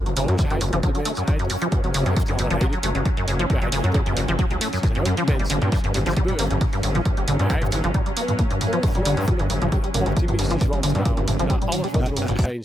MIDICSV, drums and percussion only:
0, 0, Header, 1, 2, 480
1, 0, Start_track
1, 0, Tempo, 444444
1, 1860, Time_signature, 4, 2, 24, 8
1, 13452, End_track
2, 0, Start_track
2, 0, Title_t, "Drums"
2, 66, Note_on_c, 9, 42, 54
2, 174, Note_off_c, 9, 42, 0
2, 179, Note_on_c, 9, 46, 107
2, 287, Note_off_c, 9, 46, 0
2, 306, Note_on_c, 9, 42, 55
2, 414, Note_off_c, 9, 42, 0
2, 418, Note_on_c, 9, 42, 92
2, 419, Note_on_c, 9, 36, 118
2, 526, Note_off_c, 9, 42, 0
2, 527, Note_off_c, 9, 36, 0
2, 544, Note_on_c, 9, 42, 55
2, 652, Note_off_c, 9, 42, 0
2, 658, Note_on_c, 9, 46, 96
2, 766, Note_off_c, 9, 46, 0
2, 786, Note_on_c, 9, 42, 56
2, 894, Note_off_c, 9, 42, 0
2, 899, Note_on_c, 9, 36, 117
2, 899, Note_on_c, 9, 42, 90
2, 1007, Note_off_c, 9, 36, 0
2, 1007, Note_off_c, 9, 42, 0
2, 1025, Note_on_c, 9, 42, 54
2, 1133, Note_off_c, 9, 42, 0
2, 1138, Note_on_c, 9, 46, 102
2, 1246, Note_off_c, 9, 46, 0
2, 1265, Note_on_c, 9, 42, 55
2, 1373, Note_off_c, 9, 42, 0
2, 1378, Note_on_c, 9, 42, 96
2, 1379, Note_on_c, 9, 36, 121
2, 1486, Note_off_c, 9, 42, 0
2, 1487, Note_off_c, 9, 36, 0
2, 1505, Note_on_c, 9, 42, 55
2, 1613, Note_off_c, 9, 42, 0
2, 1618, Note_on_c, 9, 46, 96
2, 1726, Note_off_c, 9, 46, 0
2, 1746, Note_on_c, 9, 42, 53
2, 1854, Note_off_c, 9, 42, 0
2, 1858, Note_on_c, 9, 42, 93
2, 1859, Note_on_c, 9, 36, 119
2, 1966, Note_off_c, 9, 42, 0
2, 1967, Note_off_c, 9, 36, 0
2, 1986, Note_on_c, 9, 42, 53
2, 2094, Note_off_c, 9, 42, 0
2, 2099, Note_on_c, 9, 46, 105
2, 2207, Note_off_c, 9, 46, 0
2, 2225, Note_on_c, 9, 42, 52
2, 2333, Note_off_c, 9, 42, 0
2, 2338, Note_on_c, 9, 42, 96
2, 2339, Note_on_c, 9, 36, 121
2, 2446, Note_off_c, 9, 42, 0
2, 2447, Note_off_c, 9, 36, 0
2, 2465, Note_on_c, 9, 42, 54
2, 2573, Note_off_c, 9, 42, 0
2, 2578, Note_on_c, 9, 46, 98
2, 2686, Note_off_c, 9, 46, 0
2, 2705, Note_on_c, 9, 42, 55
2, 2813, Note_off_c, 9, 42, 0
2, 2818, Note_on_c, 9, 42, 89
2, 2819, Note_on_c, 9, 36, 123
2, 2926, Note_off_c, 9, 42, 0
2, 2927, Note_off_c, 9, 36, 0
2, 2945, Note_on_c, 9, 42, 55
2, 3053, Note_off_c, 9, 42, 0
2, 3059, Note_on_c, 9, 46, 104
2, 3167, Note_off_c, 9, 46, 0
2, 3186, Note_on_c, 9, 42, 53
2, 3294, Note_off_c, 9, 42, 0
2, 3299, Note_on_c, 9, 36, 119
2, 3299, Note_on_c, 9, 42, 94
2, 3407, Note_off_c, 9, 36, 0
2, 3407, Note_off_c, 9, 42, 0
2, 3426, Note_on_c, 9, 42, 53
2, 3534, Note_off_c, 9, 42, 0
2, 3539, Note_on_c, 9, 46, 88
2, 3647, Note_off_c, 9, 46, 0
2, 3666, Note_on_c, 9, 42, 52
2, 3774, Note_off_c, 9, 42, 0
2, 3779, Note_on_c, 9, 36, 124
2, 3779, Note_on_c, 9, 42, 88
2, 3887, Note_off_c, 9, 36, 0
2, 3887, Note_off_c, 9, 42, 0
2, 3906, Note_on_c, 9, 42, 48
2, 4014, Note_off_c, 9, 42, 0
2, 4019, Note_on_c, 9, 46, 110
2, 4127, Note_off_c, 9, 46, 0
2, 4146, Note_on_c, 9, 42, 50
2, 4254, Note_off_c, 9, 42, 0
2, 4259, Note_on_c, 9, 36, 117
2, 4260, Note_on_c, 9, 42, 91
2, 4367, Note_off_c, 9, 36, 0
2, 4368, Note_off_c, 9, 42, 0
2, 4387, Note_on_c, 9, 42, 49
2, 4495, Note_off_c, 9, 42, 0
2, 4500, Note_on_c, 9, 46, 93
2, 4608, Note_off_c, 9, 46, 0
2, 4627, Note_on_c, 9, 42, 53
2, 4735, Note_off_c, 9, 42, 0
2, 4739, Note_on_c, 9, 36, 123
2, 4740, Note_on_c, 9, 42, 90
2, 4847, Note_off_c, 9, 36, 0
2, 4848, Note_off_c, 9, 42, 0
2, 4866, Note_on_c, 9, 42, 53
2, 4974, Note_off_c, 9, 42, 0
2, 4980, Note_on_c, 9, 46, 110
2, 5088, Note_off_c, 9, 46, 0
2, 5106, Note_on_c, 9, 42, 48
2, 5214, Note_off_c, 9, 42, 0
2, 5219, Note_on_c, 9, 36, 119
2, 5219, Note_on_c, 9, 42, 93
2, 5327, Note_off_c, 9, 36, 0
2, 5327, Note_off_c, 9, 42, 0
2, 5347, Note_on_c, 9, 42, 52
2, 5455, Note_off_c, 9, 42, 0
2, 5459, Note_on_c, 9, 46, 92
2, 5567, Note_off_c, 9, 46, 0
2, 5586, Note_on_c, 9, 42, 52
2, 5694, Note_off_c, 9, 42, 0
2, 5699, Note_on_c, 9, 42, 86
2, 5699, Note_on_c, 9, 45, 67
2, 5700, Note_on_c, 9, 36, 121
2, 5807, Note_off_c, 9, 42, 0
2, 5807, Note_off_c, 9, 45, 0
2, 5808, Note_off_c, 9, 36, 0
2, 5826, Note_on_c, 9, 42, 50
2, 5934, Note_off_c, 9, 42, 0
2, 5938, Note_on_c, 9, 46, 107
2, 6046, Note_off_c, 9, 46, 0
2, 6066, Note_on_c, 9, 42, 49
2, 6066, Note_on_c, 9, 45, 69
2, 6174, Note_off_c, 9, 42, 0
2, 6174, Note_off_c, 9, 45, 0
2, 6179, Note_on_c, 9, 42, 92
2, 6180, Note_on_c, 9, 36, 115
2, 6287, Note_off_c, 9, 42, 0
2, 6288, Note_off_c, 9, 36, 0
2, 6306, Note_on_c, 9, 42, 50
2, 6414, Note_off_c, 9, 42, 0
2, 6419, Note_on_c, 9, 45, 67
2, 6419, Note_on_c, 9, 46, 94
2, 6527, Note_off_c, 9, 45, 0
2, 6527, Note_off_c, 9, 46, 0
2, 6546, Note_on_c, 9, 42, 51
2, 6654, Note_off_c, 9, 42, 0
2, 6658, Note_on_c, 9, 42, 89
2, 6660, Note_on_c, 9, 36, 114
2, 6766, Note_off_c, 9, 42, 0
2, 6768, Note_off_c, 9, 36, 0
2, 6786, Note_on_c, 9, 42, 52
2, 6786, Note_on_c, 9, 45, 73
2, 6894, Note_off_c, 9, 42, 0
2, 6894, Note_off_c, 9, 45, 0
2, 6899, Note_on_c, 9, 46, 101
2, 7007, Note_off_c, 9, 46, 0
2, 7026, Note_on_c, 9, 42, 49
2, 7134, Note_off_c, 9, 42, 0
2, 7139, Note_on_c, 9, 42, 89
2, 7139, Note_on_c, 9, 45, 70
2, 7140, Note_on_c, 9, 36, 116
2, 7247, Note_off_c, 9, 42, 0
2, 7247, Note_off_c, 9, 45, 0
2, 7248, Note_off_c, 9, 36, 0
2, 7266, Note_on_c, 9, 42, 51
2, 7374, Note_off_c, 9, 42, 0
2, 7379, Note_on_c, 9, 46, 93
2, 7487, Note_off_c, 9, 46, 0
2, 7506, Note_on_c, 9, 42, 51
2, 7506, Note_on_c, 9, 45, 69
2, 7614, Note_off_c, 9, 42, 0
2, 7614, Note_off_c, 9, 45, 0
2, 7619, Note_on_c, 9, 42, 86
2, 7620, Note_on_c, 9, 36, 116
2, 7727, Note_off_c, 9, 42, 0
2, 7728, Note_off_c, 9, 36, 0
2, 7746, Note_on_c, 9, 42, 48
2, 7854, Note_off_c, 9, 42, 0
2, 7859, Note_on_c, 9, 45, 68
2, 7859, Note_on_c, 9, 46, 100
2, 7967, Note_off_c, 9, 45, 0
2, 7967, Note_off_c, 9, 46, 0
2, 7986, Note_on_c, 9, 42, 49
2, 8094, Note_off_c, 9, 42, 0
2, 8099, Note_on_c, 9, 42, 86
2, 8100, Note_on_c, 9, 36, 107
2, 8207, Note_off_c, 9, 42, 0
2, 8208, Note_off_c, 9, 36, 0
2, 8226, Note_on_c, 9, 42, 50
2, 8226, Note_on_c, 9, 45, 67
2, 8334, Note_off_c, 9, 42, 0
2, 8334, Note_off_c, 9, 45, 0
2, 8340, Note_on_c, 9, 46, 91
2, 8448, Note_off_c, 9, 46, 0
2, 8466, Note_on_c, 9, 42, 52
2, 8574, Note_off_c, 9, 42, 0
2, 8579, Note_on_c, 9, 42, 85
2, 8579, Note_on_c, 9, 45, 67
2, 8580, Note_on_c, 9, 36, 116
2, 8687, Note_off_c, 9, 42, 0
2, 8687, Note_off_c, 9, 45, 0
2, 8688, Note_off_c, 9, 36, 0
2, 8706, Note_on_c, 9, 42, 53
2, 8814, Note_off_c, 9, 42, 0
2, 8820, Note_on_c, 9, 46, 101
2, 8928, Note_off_c, 9, 46, 0
2, 8946, Note_on_c, 9, 42, 49
2, 8946, Note_on_c, 9, 45, 69
2, 9054, Note_off_c, 9, 42, 0
2, 9054, Note_off_c, 9, 45, 0
2, 9059, Note_on_c, 9, 42, 88
2, 9060, Note_on_c, 9, 36, 110
2, 9167, Note_off_c, 9, 42, 0
2, 9168, Note_off_c, 9, 36, 0
2, 9186, Note_on_c, 9, 42, 49
2, 9294, Note_off_c, 9, 42, 0
2, 9299, Note_on_c, 9, 45, 66
2, 9299, Note_on_c, 9, 46, 85
2, 9407, Note_off_c, 9, 45, 0
2, 9407, Note_off_c, 9, 46, 0
2, 9426, Note_on_c, 9, 42, 50
2, 9534, Note_off_c, 9, 42, 0
2, 9539, Note_on_c, 9, 42, 89
2, 9540, Note_on_c, 9, 36, 113
2, 9647, Note_off_c, 9, 42, 0
2, 9648, Note_off_c, 9, 36, 0
2, 9665, Note_on_c, 9, 42, 51
2, 9665, Note_on_c, 9, 45, 64
2, 9773, Note_off_c, 9, 42, 0
2, 9773, Note_off_c, 9, 45, 0
2, 9779, Note_on_c, 9, 46, 98
2, 9887, Note_off_c, 9, 46, 0
2, 9906, Note_on_c, 9, 42, 51
2, 10014, Note_off_c, 9, 42, 0
2, 10019, Note_on_c, 9, 36, 114
2, 10019, Note_on_c, 9, 42, 92
2, 10019, Note_on_c, 9, 45, 67
2, 10127, Note_off_c, 9, 36, 0
2, 10127, Note_off_c, 9, 42, 0
2, 10127, Note_off_c, 9, 45, 0
2, 10145, Note_on_c, 9, 42, 50
2, 10253, Note_off_c, 9, 42, 0
2, 10259, Note_on_c, 9, 46, 85
2, 10367, Note_off_c, 9, 46, 0
2, 10386, Note_on_c, 9, 42, 55
2, 10386, Note_on_c, 9, 45, 69
2, 10494, Note_off_c, 9, 42, 0
2, 10494, Note_off_c, 9, 45, 0
2, 10499, Note_on_c, 9, 36, 108
2, 10499, Note_on_c, 9, 42, 85
2, 10607, Note_off_c, 9, 36, 0
2, 10607, Note_off_c, 9, 42, 0
2, 10625, Note_on_c, 9, 42, 53
2, 10733, Note_off_c, 9, 42, 0
2, 10739, Note_on_c, 9, 45, 67
2, 10739, Note_on_c, 9, 46, 99
2, 10847, Note_off_c, 9, 45, 0
2, 10847, Note_off_c, 9, 46, 0
2, 10866, Note_on_c, 9, 42, 50
2, 10974, Note_off_c, 9, 42, 0
2, 10979, Note_on_c, 9, 36, 108
2, 10979, Note_on_c, 9, 42, 86
2, 11087, Note_off_c, 9, 36, 0
2, 11087, Note_off_c, 9, 42, 0
2, 11106, Note_on_c, 9, 42, 49
2, 11106, Note_on_c, 9, 45, 69
2, 11214, Note_off_c, 9, 42, 0
2, 11214, Note_off_c, 9, 45, 0
2, 11219, Note_on_c, 9, 46, 88
2, 11327, Note_off_c, 9, 46, 0
2, 11346, Note_on_c, 9, 42, 49
2, 11454, Note_off_c, 9, 42, 0
2, 11459, Note_on_c, 9, 36, 121
2, 11459, Note_on_c, 9, 42, 96
2, 11459, Note_on_c, 9, 45, 62
2, 11567, Note_off_c, 9, 36, 0
2, 11567, Note_off_c, 9, 42, 0
2, 11567, Note_off_c, 9, 45, 0
2, 11586, Note_on_c, 9, 42, 53
2, 11694, Note_off_c, 9, 42, 0
2, 11699, Note_on_c, 9, 46, 98
2, 11807, Note_off_c, 9, 46, 0
2, 11826, Note_on_c, 9, 42, 53
2, 11826, Note_on_c, 9, 45, 66
2, 11934, Note_off_c, 9, 42, 0
2, 11934, Note_off_c, 9, 45, 0
2, 11939, Note_on_c, 9, 36, 113
2, 11939, Note_on_c, 9, 42, 93
2, 12047, Note_off_c, 9, 36, 0
2, 12047, Note_off_c, 9, 42, 0
2, 12065, Note_on_c, 9, 42, 53
2, 12173, Note_off_c, 9, 42, 0
2, 12179, Note_on_c, 9, 45, 65
2, 12179, Note_on_c, 9, 46, 94
2, 12287, Note_off_c, 9, 45, 0
2, 12287, Note_off_c, 9, 46, 0
2, 12306, Note_on_c, 9, 42, 54
2, 12414, Note_off_c, 9, 42, 0
2, 12419, Note_on_c, 9, 36, 111
2, 12419, Note_on_c, 9, 42, 91
2, 12527, Note_off_c, 9, 36, 0
2, 12527, Note_off_c, 9, 42, 0
2, 12546, Note_on_c, 9, 42, 53
2, 12546, Note_on_c, 9, 45, 65
2, 12654, Note_off_c, 9, 42, 0
2, 12654, Note_off_c, 9, 45, 0
2, 12659, Note_on_c, 9, 46, 103
2, 12767, Note_off_c, 9, 46, 0
2, 12785, Note_on_c, 9, 42, 55
2, 12893, Note_off_c, 9, 42, 0
2, 12898, Note_on_c, 9, 42, 93
2, 12898, Note_on_c, 9, 45, 65
2, 12899, Note_on_c, 9, 36, 106
2, 13006, Note_off_c, 9, 42, 0
2, 13006, Note_off_c, 9, 45, 0
2, 13007, Note_off_c, 9, 36, 0
2, 13026, Note_on_c, 9, 42, 54
2, 13134, Note_off_c, 9, 42, 0
2, 13139, Note_on_c, 9, 46, 86
2, 13247, Note_off_c, 9, 46, 0
2, 13266, Note_on_c, 9, 42, 50
2, 13266, Note_on_c, 9, 45, 64
2, 13374, Note_off_c, 9, 42, 0
2, 13374, Note_off_c, 9, 45, 0
2, 13379, Note_on_c, 9, 36, 115
2, 13379, Note_on_c, 9, 42, 98
2, 13379, Note_on_c, 9, 45, 60
2, 13379, Note_on_c, 9, 49, 78
2, 13452, Note_off_c, 9, 36, 0
2, 13452, Note_off_c, 9, 42, 0
2, 13452, Note_off_c, 9, 45, 0
2, 13452, Note_off_c, 9, 49, 0
2, 13452, End_track
0, 0, End_of_file